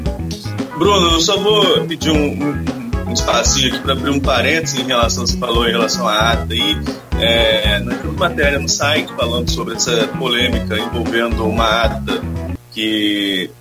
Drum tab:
HH |xxxxxxxx|xxxxxxxx|xxxxxxxo|xxxxxxxx|
CP |--x---x-|--x---x-|--x---x-|--x---x-|
SD |--o---o-|--o---o-|--o---o-|--o---o-|
BD |o---o---|o--ooo--|o--ooo--|o--ooo--|

HH |xxxxxxxx|xxxxxxxx|
CP |--x---x-|--x---x-|
SD |--o---o-|--o---o-|
BD |o---o---|o--ooo--|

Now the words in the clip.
Bruno, eu só vou pedir um, um, um espacinho aqui para abrir um parênteses em relação você falou em relação à ata aí. É, nós temos matéria no site falando sobre essa polêmica envolvendo uma ata que